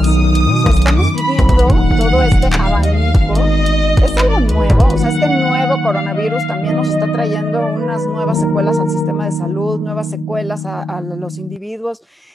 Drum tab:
HH |x-----x-----xxxx------x---x-x-x-|x-----x-----x-x-------x-----x---|x-----x-----x-x-------x---x-x-x-|--------------------------------|
CP |----------------x---------------|----------------x---------------|----------------x---------------|--------------------------------|
SD |------------r-------------r-----|--------------------------------|--------------------------------|--------------------------------|
BD |------------o-------------o-o---|o-----------o---------------o---|------------o-------------o-o---|--------------------------------|

HH |--------------------------------|--------------------------------|--------------------------------|
CP |--------------------------------|--------------------------------|--------------------------------|
SD |--------------------------------|--------------------------------|--------------------------------|
BD |--------------------------------|--------------------------------|--------------------------------|